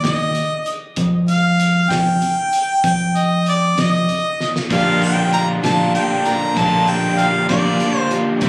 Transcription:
0.03 fingered electric bass D#2, harmonica D#5, kick, snare, closed hi-hat
0.35 closed hi-hat
0.66 closed hi-hat
0.96 fingered electric bass F2, kick, closed hi-hat
1.28 harmonica F5, closed hi-hat
1.60 closed hi-hat
1.90 fingered electric bass F2, harmonica G5, kick, snare, closed hi-hat
2.22 closed hi-hat
2.53 closed hi-hat
2.84 fingered electric bass F2, harmonica G5, kick, closed hi-hat
3.16 harmonica D#5, closed hi-hat
3.46 harmonica D5, closed hi-hat
3.78 fingered electric bass F2, harmonica D#5, snare, closed hi-hat
4.09 closed hi-hat
4.40 snare
4.56 snare
4.70 fingered electric bass A#1, steel-string acoustic guitar A#2 A#3 D4 F4 G4, overdriven electric guitar D3, tonewheel organ D4 F4 G4 A#4, harmonica F5, kick, closed hi-hat
5.02 steel-string acoustic guitar D4 F4 G4, harmonica G5, closed hi-hat
5.32 steel-string acoustic guitar A#3 D4 F4 G4, harmonica A#5, closed hi-hat
5.63 fingered electric bass A#1, steel-string acoustic guitar A#2 A#3 D4 F4 G4, overdriven electric guitar D3, harmonica A5, kick, snare, closed hi-hat
5.95 steel-string acoustic guitar A#3 D4 F4 G4, harmonica G5, closed hi-hat
6.25 steel-string acoustic guitar D4 F4 G4, harmonica A#5, closed hi-hat
6.56 fingered electric bass A#1, steel-string acoustic guitar A#2 A#3 D4 G4, overdriven electric guitar D3, harmonica A5, kick, closed hi-hat
6.60 steel-string acoustic guitar F4
6.88 steel-string acoustic guitar D4 F4 G4, harmonica G5, closed hi-hat
7.17 steel-string acoustic guitar A#3 D4 F4 G4, harmonica F5, closed hi-hat
7.49 fingered electric bass A#1, steel-string acoustic guitar A#2 A#3 D4 F4 G4, overdriven electric guitar D3, harmonica D5, kick, snare, closed hi-hat
7.79 steel-string acoustic guitar A#3 D4 F4 G4, closed hi-hat
7.99 harmonica C5
8.10 steel-string acoustic guitar D4 F4 G4, closed hi-hat
8.41 fingered electric bass C2, overdriven electric guitar C3 E3 G3, tonewheel organ E3 D4 G4 C5, steel-string acoustic guitar C4 E4 G4 D5, kick, closed hi-hat

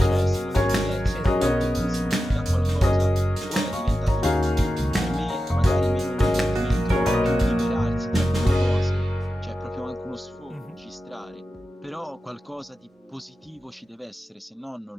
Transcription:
Already playing: grand piano F#5
0.00 fingered electric bass F#1, grand piano F#3 C#4 G#4 A#4 D#5, kick, closed hi-hat
0.18 closed hi-hat
0.34 closed hi-hat
0.54 fingered electric bass G#1, grand piano F#3 C#4 G#4 A#4 C#5, kick, closed hi-hat
0.69 closed hi-hat
0.74 finger snap, snare
0.91 closed hi-hat
1.06 fingered electric bass A#1, kick, closed hi-hat
1.24 grand piano F#3 C#4 G#4 A#4 D#5, kick, closed hi-hat
1.41 fingered electric bass B1, grand piano C#3 B3 A#4 C#5 D#5, closed hi-hat
1.61 closed hi-hat
1.75 fingered electric bass A#1, closed hi-hat
1.94 closed hi-hat
2.11 finger snap, snare, closed hi-hat
2.30 fingered electric bass G#1, kick, closed hi-hat
2.46 fingered electric bass F1, closed hi-hat
2.65 snare, closed hi-hat
2.81 fingered electric bass F#1, grand piano F#3 C#4 G#4 A#4 D#5, kick, closed hi-hat
3.00 closed hi-hat
3.16 closed hi-hat
3.36 snare, closed hi-hat
3.51 grand piano C#5 A#5, closed hi-hat
3.56 finger snap, snare
3.73 grand piano F5 C#6, muted fingered electric bass stroke, closed hi-hat
3.88 fingered electric bass G#1, kick, closed hi-hat
4.06 grand piano C#5 A#5, kick, closed hi-hat
4.23 fingered electric bass D#2, grand piano D#3 A#3 C#4 F#4 G#4 F5, closed hi-hat
4.43 closed hi-hat
4.57 muted fingered electric bass stroke, kick, closed hi-hat
4.77 fingered electric bass C#2, closed hi-hat
4.93 fingered electric bass A#1, grand piano A#4 F#5, finger snap, snare, closed hi-hat
5.14 grand piano G#5, closed hi-hat
5.28 grand piano C#5 A#5, open hi-hat
5.47 fingered electric bass F1, grand piano F5 C#6, closed hi-hat
5.64 fingered electric bass F#1, grand piano F#3 C#4 G#4 A#4 D#5, kick, closed hi-hat
5.83 closed hi-hat
5.99 closed hi-hat
6.18 fingered electric bass G#1, grand piano F#3 C#4 G#4 A#4 D#5, kick, snare, closed hi-hat
6.34 closed hi-hat
6.39 finger snap, snare
6.55 clean electric guitar A#3 F#4, closed hi-hat
6.70 fingered electric bass A#1, kick, closed hi-hat
6.89 grand piano F#3 C#4 G#4 A#4 C#5, clean electric guitar C#4 A#4, kick, closed hi-hat
7.05 fingered electric bass B1, grand piano A#2 F#3 A#4 C#5 D5, clean electric guitar D#4 B4, closed hi-hat
7.14 grand piano D#5
7.26 clean electric guitar A#3 F#4, closed hi-hat
7.39 fingered electric bass A#1, kick, closed hi-hat
7.59 closed hi-hat
7.78 fingered electric bass G#1
8.13 fingered electric bass F1, snare
8.34 snare
8.44 fingered electric bass F#1, grand piano F#3 C#4, kick, crash
8.48 grand piano G#4 A#4 D#5

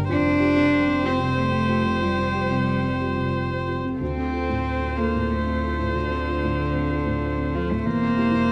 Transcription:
Already playing: double bass G1, felt piano G2 D3 A#3 D4 G4
0.09 double bass F1, felt piano F2, string section G3 G4 C5, cello D4, viola C5
0.25 felt piano C4
0.40 felt piano F4 G4
0.56 felt piano C3
0.87 felt piano C4
1.03 cello C4, felt piano F4 G4
1.19 felt piano C3
1.37 cello A3
1.52 felt piano C4
1.68 felt piano F4 G4
1.84 felt piano C3
2.02 felt piano F2, cello G3
2.18 felt piano C4
2.34 felt piano F4 G4
2.51 felt piano C3
2.84 felt piano C4
3.01 felt piano F4 G4
3.17 felt piano C3
3.51 felt piano C4
3.67 felt piano F4 G4
3.84 felt piano C3
4.00 felt piano D2, double bass D2, cello C4, string section F4 A4 C5, viola C5
4.17 felt piano C4
4.33 felt piano F4 A4
4.49 felt piano A2
4.82 felt piano C4
4.97 cello A#3, felt piano F4 A4
5.14 felt piano A2
5.30 cello A3
5.47 felt piano C4
5.63 felt piano F4 A4
5.79 felt piano A2
5.94 felt piano D2, cello D3
6.11 felt piano C4
6.28 felt piano F4 A4
6.44 felt piano A2
6.74 felt piano C4
6.91 felt piano F4 A4
7.06 felt piano A2
7.37 felt piano C4
7.54 cello F3, felt piano F4 A4
7.70 felt piano A2, cello A3
7.84 double bass E1, felt piano E2, string section G3 E4 C5, cello A#3, viola C5
8.02 felt piano C4
8.17 felt piano E4 G4
8.31 felt piano E3

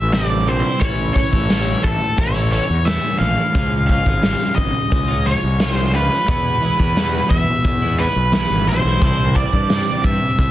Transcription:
Already playing: fingered electric bass A1, lead electric guitar E5
0.13 clean electric guitar C3 E3 G3 C4, lead electric guitar D5, snare, closed hi-hat
0.17 clean electric guitar E4
0.47 fingered electric bass A#1, clean electric guitar E3 G3 C4 E4, lead electric guitar C5, closed hi-hat
0.65 clean electric guitar G3 C4 E4
0.80 fingered electric bass A1, clean electric guitar A2 E3 A3 C#4, lead electric guitar C#5, kick, closed hi-hat
0.84 clean electric guitar E4
1.14 clean electric guitar E3 A3 C#4, lead electric guitar C#5, kick, closed hi-hat
1.19 clean electric guitar E4
1.32 fingered electric bass A1, clean electric guitar A3 C#4 E4, kick
1.49 clean electric guitar A2 E3 A3 C#4 E4, snare, closed hi-hat
1.83 fingered electric bass A1, lead electric guitar A4, kick, closed hi-hat
2.01 muted clean electric guitar stroke
2.17 fingered electric bass A1, lead electric guitar C#5, kick, closed hi-hat
2.35 clean electric guitar A3 C#4 E4
2.52 clean electric guitar E3 A3 C#4 E4, lead electric guitar C#5, closed hi-hat
2.69 fingered electric bass E2, muted clean electric guitar stroke
2.85 clean electric guitar A2 E3 A3 C#4, lead electric guitar E5, snare, closed hi-hat
3.19 fingered electric bass A#1, clean electric guitar E3 A3 C#4, lead electric guitar F5, closed hi-hat
3.38 clean electric guitar A3 C#4 E4
3.54 fingered electric bass C#2, clean electric guitar C#3 F3 G#3 C#4 F4, kick, closed hi-hat
3.87 clean electric guitar F3 G#3, lead electric guitar F5, kick, closed hi-hat
3.91 clean electric guitar C#4 F4
4.05 fingered electric bass G#1, clean electric guitar G#3 C#4 F4, kick
4.22 clean electric guitar C#3 F3 G#3 C#4 F4, snare, closed hi-hat
4.41 snare
4.55 fingered electric bass G#1, lead electric guitar D#5, kick, closed hi-hat
4.74 muted clean electric guitar stroke
4.92 fingered electric bass C#2, kick, closed hi-hat
5.08 clean electric guitar G#3 C#4 F4
5.25 clean electric guitar F3 G#3 C#4 F4, lead electric guitar C#5, closed hi-hat
5.43 fingered electric bass C2, muted clean electric guitar stroke
5.60 clean electric guitar F3 G#3 C#4 F4, snare, closed hi-hat
5.72 lead electric guitar C5
5.94 fingered electric bass C#2, clean electric guitar F3 G#3 C#4 F4, lead electric guitar B4, closed hi-hat
6.10 clean electric guitar G#3 C#4 F4
6.28 clean electric guitar E2 B2 E3 G#3 B3 E4, fingered electric bass E2, kick, closed hi-hat
6.61 clean electric guitar E3 G#3 B3 E4, closed hi-hat
6.79 fingered electric bass E2, clean electric guitar G#3 B3 E4, kick
6.96 clean electric guitar E2 B2 E3 G#3 B3 E4, snare, closed hi-hat
7.14 snare
7.30 fingered electric bass E2, lead electric guitar E5, kick, closed hi-hat
7.48 muted clean electric guitar stroke
7.64 fingered electric bass E2, kick, closed hi-hat
7.82 clean electric guitar E3 G#3 B3 E4
7.99 clean electric guitar E3 G#3 B3 E4, lead electric guitar B4, closed hi-hat
8.16 fingered electric bass B1, muted clean electric guitar stroke
8.32 clean electric guitar E2 B2 E3 G#3 E4, snare, closed hi-hat
8.50 fingered electric bass G#1
8.67 fingered electric bass A#1, clean electric guitar E3 G#3 E4, lead electric guitar C5, closed hi-hat
8.84 fingered electric bass B1, clean electric guitar E3 G#3 B3 E4
9.02 fingered electric bass C2, clean electric guitar C3 E3 G3 C4 E4, kick, closed hi-hat
9.36 clean electric guitar E3 G3 C4 E4, lead electric guitar D5, kick, closed hi-hat
9.52 fingered electric bass G2, clean electric guitar G3 C4 E4, kick
9.70 clean electric guitar C3 E3 G3 C4 E4, snare, closed hi-hat
10.04 fingered electric bass G2, lead electric guitar E5, kick, closed hi-hat
10.21 muted clean electric guitar stroke
10.38 fingered electric bass C2, kick, closed hi-hat

